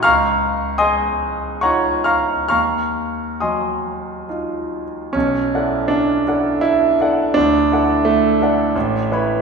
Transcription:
\new Staff \with { instrumentName = "Grand piano" } { \time 3/4 \key ees \dorian \tempo 4 = 81 << { <f'' bes'' des''' f'''>4 <ees'' aes'' c''' ees'''>4 <des'' ges'' bes'' des'''>8 <f'' bes'' des''' f'''>8 | <f'' bes'' des''' f'''>4 <ees'' aes'' c''' ees'''>4 r4 | \key b \minor cis'4 d'4 e'4 | d'4 a2 | } \\ { des,4 aes4 <ees' f'>4 | ees,4 ges4 <ees' f'>4 | b,,8 <e' a' d'' fis''>4 <e' a' d'' fis''>4 <e' a' d'' fis''>8 | d,8 <e' a' d'' fis''>4 <e' a' d'' fis''>8 a,,8 <e' b' cis'' b''>8 | } >> }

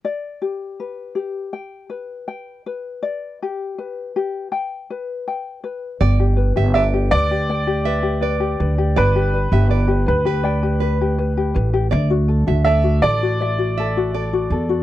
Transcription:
<<
  \new Staff \with { instrumentName = "Nylon-string guitar" } { \time 4/4 \key g \major \tempo 4 = 81 r1 | r1 | d''16 r8 e''16 d''8 d''16 r8. e''8 d''8. r16 | d''8 r16 e''16 d''16 r8 b'8 r16 b'16 r4 r16 |
d''16 r8 e''16 d''8 d''16 r8. e''8 d''8. r16 | }
  \new Staff \with { instrumentName = "Upright piano" } { \time 4/4 \key g \major r1 | r1 | r4 e''8 d''2~ d''8 | b'4. b'2 r8 |
r4 e''8 d''2~ d''8 | }
  \new Staff \with { instrumentName = "Ukulele" } { \time 4/4 \key g \major d''8 g'8 b'8 g'8 g''8 b'8 g''8 b'8 | d''8 g'8 b'8 g'8 g''8 b'8 g''8 b'8 | <d'' g''>16 g'16 b'16 g'16 b'16 g'16 b'16 g'16 <d'' g''>16 g'16 b'16 g'16 b'16 g'16 b'16 g'16 | <d'' g''>16 g'16 b'16 g'16 b'16 g'16 b'16 g'16 <d'' g''>16 g'16 b'16 g'16 b'16 g'16 b'16 g'16 |
<d'' e''>16 fis'16 a'16 fis'16 a'16 fis'16 a'16 fis'16 <d'' e''>16 fis'16 a'16 fis'16 a'16 fis'16 a'16 fis'16 | }
  \new Staff \with { instrumentName = "Upright bass" } { \clef bass \time 4/4 \key g \major r1 | r1 | g,,8. g,,8. d,2 d,8 | g,,8. g,,8. d,2 a,,8 |
d,8. d,8. a,,2 e,8 | }
>>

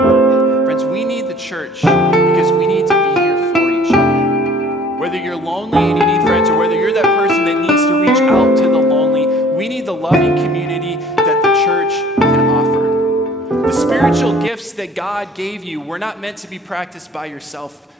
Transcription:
<<
  \new Staff \with { instrumentName = "Hollow-body jazz guitar" } { \time 4/4 \key a \minor \tempo 4 = 116 c'2~ c'8 r4 g'8 | a'4. g'8 f'8. e'8. g'8~ | g'2~ g'8 r4 gis'8 | a'4. g'8 e'8. d'8. c'8~ |
c'2~ c'8 r4 f'8~ | f'4. a'8 g'4. a'8~ | a'4. r2 r8 | }
  \new Staff \with { instrumentName = "Grand piano" } { \time 4/4 \key a \minor << { r1 | r1 | r1 | r1 |
r1 | r1 | r2 <b g'>16 <c' a'>16 <d' b'>16 <e' c''>8 r8. | } \\ { <a e' g' b' c''>2.~ <a e' g' b' c''>8 <d f c' e''>8~ | <d f c' e''>2.~ <d f c' e''>8 <c a d' e'>8~ | <c a d' e'>2. <e d' f' gis'>4 | <a g' b' c''>1 |
<a e' g' b' c''>2.~ <a e' g' b' c''>8 <d c' f' e''>8~ | <d c' f' e''>2.~ <d c' f' e''>8 <c a d' e'>8~ | <c a d' e'>2. <e d' f' gis'>4 | } >> }
>>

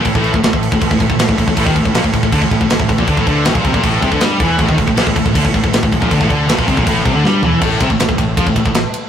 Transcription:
<<
  \new Staff \with { instrumentName = "String section" } { \time 4/4 \key a \minor \tempo 4 = 159 <a e' b' c''>1~ | <a e' b' c''>1~ | <a e' b' c''>1~ | <a e' b' c''>1~ |
<a e' b' c''>1 | <a e' b' c''>1 | }
  \new Staff \with { instrumentName = "Distorted electric guitar" } { \clef bass \time 4/4 \key a \minor a,16 a,8 a,16 a,16 a,8 a,16 a,16 a,16 a,16 a,16 a,16 a,16 a,16 a,16 | a,16 dis16 a,16 a,16 bes,16 a,16 a,16 a,16 d16 a,16 a,16 a,16 a,16 a,16 a,16 bes,16 | d16 a,16 d8 a,16 bes,16 c16 bes,16 a,8 c16 d16 g8 e8 | a,16 dis16 a,16 a,16 bes,16 a,16 a,16 a,16 d16 a,16 a,16 a,16 a,16 a,16 a,16 bes,16 |
d16 a,16 d8 a,16 bes,16 c16 bes,16 a,8 c16 d16 g8 e8 | a,8 c16 a,16 a,16 a,16 a,8 f16 a,16 a,16 a,8 r8. | }
  \new Staff \with { instrumentName = "Distorted electric guitar" } { \clef bass \time 4/4 \key a \minor a,16 a,8 a,16 a,16 a,8 a,16 a,16 a,16 a,16 a,16 a,16 a,16 a,16 a,16 | a,16 dis16 a,16 a,16 bes,16 a,16 a,16 a,16 d16 a,16 a,16 a,16 a,16 a,16 a,16 bes,16 | d16 a,16 d8 a,16 bes,16 c16 bes,16 a,8 c16 d16 g8 e8 | a,16 dis16 a,16 a,16 bes,16 a,16 a,16 a,16 d16 a,16 a,16 a,16 a,16 a,16 a,16 bes,16 |
d16 a,16 d8 a,16 bes,16 c16 bes,16 a,8 c16 d16 g8 e8 | a,8 c16 a,16 a,16 a,16 a,8 f16 a,16 a,16 a,8 r8. | }
  \new Staff \with { instrumentName = "Distorted electric guitar" } { \clef bass \time 4/4 \key a \minor a,16 a,8 a,16 a,16 a,8 a,16 a,16 a,16 a,16 a,16 a,16 a,16 a,16 a,16 | a,16 dis16 a,16 a,16 bes,16 a,16 a,16 a,16 d16 a,16 a,16 a,16 a,16 a,16 a,16 bes,16 | d16 a,16 d8 a,16 bes,16 c16 bes,16 a,8 c16 d16 g8 e8 | a,16 dis16 a,16 a,16 bes,16 a,16 a,16 a,16 d16 a,16 a,16 a,16 a,16 a,16 a,16 bes,16 |
d16 a,16 d8 a,16 bes,16 c16 bes,16 a,8 c16 d16 g8 e8 | a,8 c16 a,16 a,16 a,16 a,8 f16 a,16 a,16 a,8 r8. | }
  \new Staff \with { instrumentName = "Fingered electric bass" } { \clef bass \time 4/4 \key a \minor a,,16 a,,8 a,,16 a,,16 a,,8 a,,16 a,,16 a,,16 a,,16 a,,16 a,,16 a,,16 a,,16 a,,16 | a,,16 dis,16 a,,16 a,,16 bes,,16 a,,16 a,,16 a,,16 d,16 a,,16 a,,16 a,,16 a,,16 a,,16 a,,16 bes,,16 | d,16 a,,16 d,8 a,,16 bes,,16 c,16 bes,,16 a,,8 c,16 d,16 g,8 e,8 | a,,16 dis,16 a,,16 a,,16 bes,,16 a,,16 a,,16 a,,16 d,16 a,,16 a,,16 a,,16 a,,16 a,,16 a,,16 bes,,16 |
d,16 a,,16 d,8 a,,16 bes,,16 c,16 bes,,16 a,,8 c,16 d,16 g,8 e,8 | a,,8 c,16 a,,16 a,,16 a,,16 a,,8 f,16 a,,16 a,,16 a,,8 r8. | }
  \new DrumStaff \with { instrumentName = "Drums" } \drummode { \time 4/4 <cymc bd>16 bd16 cymc16 bd16 <cymc sn>16 bd16 cymc16 bd16 <cymc bd>16 bd16 <cymc bd>16 bd16 <cymc sn>16 bd16 <cymc bd>16 bd16 | <cymc bd>16 bd16 <cymc bd>16 bd16 <cymc sn>16 bd16 <cymc bd>16 bd16 <cymc bd>16 bd16 <cymc bd>16 bd16 <cymc sn>16 bd16 <cymc bd>16 bd16 | <cymc bd>16 bd16 <cymc bd>8 <cymc sn>16 bd16 <cymc bd>16 bd16 <cymc bd>8 <cymc bd>16 bd16 <cymc sn>8 <cymc bd>8 | <cymc bd>16 bd16 <cymc bd>16 bd16 <cymc sn>16 bd16 <cymc bd>16 bd16 <cymc bd>16 bd16 <cymc bd>16 bd16 <cymc sn>16 bd16 <cymc bd>16 bd16 |
<cymc bd>16 bd16 <cymc bd>8 <cymc sn>16 bd16 <cymc bd>16 bd16 <cymc bd>8 <cymc bd>8 sn8 tomfh8 | <cymc bd>8 <bd cymr>16 bd16 <cymr sn>16 bd16 <bd cymr>8 <bd cymr>16 bd16 <bd cymr>16 bd16 <cymr sn>8 cymr8 | }
>>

